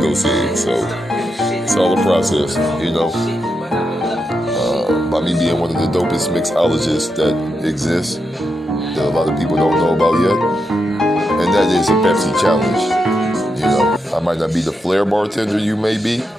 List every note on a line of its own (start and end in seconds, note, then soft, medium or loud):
0.00 0.19 G2 medium
0.00 0.20 A#3 medium
0.00 0.23 C5 medium
0.24 0.49 F1 medium
0.24 0.49 F2 medium
0.24 0.61 D5 loud
0.53 0.69 G#3 medium
0.53 0.70 A#3 medium
0.53 0.70 F4 medium
0.68 1.02 F5 medium
0.81 1.06 A#1 medium
0.81 1.06 A#2 medium
1.10 1.27 G#3 soft
1.10 1.27 A#3 soft
1.10 1.27 F4 soft
1.10 1.34 G#5 medium
1.39 1.63 A#2 medium
1.39 1.64 D4 medium
1.39 1.63 G5 loud
1.68 1.92 G#2 medium
1.68 1.93 C4 medium
1.68 1.85 F5 medium
1.85 1.98 G5 medium
1.97 2.21 G2 medium
1.97 2.22 A#3 medium
1.97 2.14 G#5 loud
2.13 2.47 F5 medium
2.26 2.50 F2 medium
2.26 2.51 G#3 medium
2.55 2.81 D#2 medium
2.55 2.81 D#3 medium
2.55 2.92 D#5 medium
2.85 3.01 G3 medium
2.85 3.01 A#3 soft
2.85 3.02 D#4 medium
3.01 3.35 G5 medium
3.13 3.39 A#1 medium
3.13 3.39 A#2 medium
3.43 3.59 G3 soft
3.43 3.60 A#3 soft
3.43 3.60 D#4 soft
3.43 3.67 A#5 medium
3.71 3.97 F1 medium
3.71 3.97 F2 medium
3.71 3.95 G#5 medium
4.01 4.18 F3 soft
4.01 4.18 A#3 medium
4.01 4.18 D4 soft
4.01 4.17 G5 medium
4.17 4.30 G#5 medium
4.29 4.55 A#1 medium
4.29 4.55 A#2 medium
4.29 4.46 F5 medium
4.47 4.87 D5 medium
4.59 4.76 F3 soft
4.59 4.76 A#3 soft
4.59 4.76 D4 soft
4.88 5.13 D#2 medium
4.88 5.13 D#3 medium
4.88 5.25 A#4 medium
5.18 5.34 G3 soft
5.18 5.35 A#3 soft
5.18 5.35 D#4 medium
5.34 5.68 D#5 medium
5.46 5.71 A#1 medium
5.46 5.71 A#2 medium
5.75 5.99 F#1 medium
5.75 5.99 F#2 medium
5.75 6.03 G5 medium
6.04 6.29 F1 medium
6.04 6.29 F2 medium
6.04 6.21 F5 medium
6.21 6.34 D5 medium
6.33 6.50 F3 soft
6.33 6.50 A3 soft
6.33 6.50 D#4 soft
6.33 6.50 D#5 medium
6.50 6.63 C5 medium
6.63 6.88 A#1 medium
6.63 6.88 A#2 medium
6.63 6.79 A#4 medium
6.80 6.93 C5 medium
6.93 7.09 F3 soft
6.93 7.10 A#3 soft
6.93 7.10 D4 soft
6.93 7.09 A#4 medium
7.10 7.22 D5 medium
7.21 7.47 D#2 medium
7.21 7.47 D#3 medium
7.21 8.94 D#5 medium
7.52 7.68 G3 soft
7.52 7.68 A#3 soft
7.52 7.68 D#4 soft
7.81 8.06 A#1 medium
7.81 8.06 A#2 medium
8.10 8.26 G3 soft
8.10 8.26 A#3 soft
8.10 8.27 D#4 soft
8.39 8.64 D#2 medium
8.39 8.64 D#3 medium
8.68 8.91 D2 medium
8.68 8.90 D3 medium
8.97 9.19 C2 medium
8.97 9.20 C3 medium
8.97 9.13 D#4 soft
8.97 9.14 D#5 medium
9.15 9.27 G4 medium
9.15 9.28 G5 medium
9.27 9.49 D2 medium
9.27 9.49 D3 medium
9.27 9.43 F4 soft
9.27 9.44 F5 medium
9.45 9.57 D#4 medium
9.45 9.57 D#5 medium
9.57 9.82 D#3 medium
9.57 9.73 G4 medium
9.57 9.73 G5 loud
9.72 10.00 A#4 medium
9.72 9.95 A#5 loud
9.85 10.01 G3 soft
9.85 10.01 A#3 medium
9.85 10.01 D#4 medium
10.00 10.14 C5 medium
10.00 10.14 C6 loud
10.13 10.38 A#2 medium
10.13 10.29 D5 medium
10.13 10.30 D6 loud
10.30 10.43 C5 medium
10.30 10.43 C6 medium
10.41 10.58 G3 medium
10.41 10.58 A#3 medium
10.41 10.59 D#4 medium
10.41 10.97 A#4 medium
10.41 10.89 A#5 medium
10.70 10.96 G#2 loud
11.00 11.17 D#3 medium
11.00 11.17 C4 medium
11.00 11.17 D#4 medium
11.00 11.16 G#4 medium
11.00 11.15 G#5 loud
11.16 11.30 G#4 medium
11.16 11.30 G#5 medium
11.29 11.55 D#2 medium
11.29 11.45 C5 medium
11.29 11.46 C6 medium
11.47 11.59 A#4 medium
11.47 11.60 A#5 loud
11.57 11.75 D#3 medium
11.57 11.75 C4 medium
11.57 11.75 D#4 medium
11.57 11.74 G#4 medium
11.57 11.75 G#5 medium
11.75 11.88 G4 medium
11.75 11.89 G5 loud
11.88 12.13 A2 loud
11.88 12.04 A4 loud
11.88 12.05 A5 loud
12.03 12.32 A#4 medium
12.03 12.27 A#5 loud
12.16 12.33 F#3 medium
12.16 12.34 C4 medium
12.16 12.34 D#4 medium
12.34 12.47 C5 medium
12.34 12.47 C6 loud
12.45 12.71 A2 medium
12.45 12.62 A4 medium
12.45 12.62 A5 loud
12.62 12.75 F4 medium
12.62 12.75 F5 loud
12.74 12.90 F#3 medium
12.74 12.91 C4 medium
12.74 12.91 D#4 medium
12.74 12.90 F#4 medium
12.74 12.89 F#5 medium
12.90 13.31 F#4 medium
12.90 13.31 F#5 loud
13.05 13.30 A2 loud
13.34 13.50 F#3 medium
13.34 13.50 C4 medium
13.34 13.51 D#4 medium
13.63 13.88 A2 medium
13.63 13.79 F#4 medium
13.63 13.79 F#5 loud
13.80 13.92 A#4 medium
13.80 13.92 A#5 loud
13.93 13.96 F#3 medium
13.93 13.96 C4 medium
13.93 13.96 D#4 medium
13.93 13.96 A5 medium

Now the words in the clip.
no cig. So, it's all a process, you know. Uh, by me being one of the dopest mixologists that exists, that a lot of people don't know about yet, and that is a Pepsi challenge. You know, I might not be the flair bartender you may be,